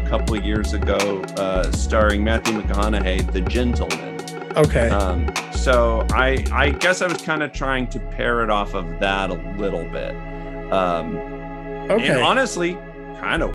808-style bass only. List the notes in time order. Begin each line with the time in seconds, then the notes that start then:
Already playing: A#1
0.56 C#2
0.83 C#2
1.55 D#1
1.65 A#1
1.74 C#2
2.28 C#2
2.64 A#1
3.46 C#2
3.74 C#2
4.64 C#2
5.18 C#2
5.55 A#1
6.37 C#2
6.64 C#2
7.55 C#1
13.37 C#1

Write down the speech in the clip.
couple of years ago, uh, starring Matthew McConaughey, The Gentleman. okay. Um, so I I guess I was kind of trying to pair it off of that a little bit. Um, okay. and honestly, kind of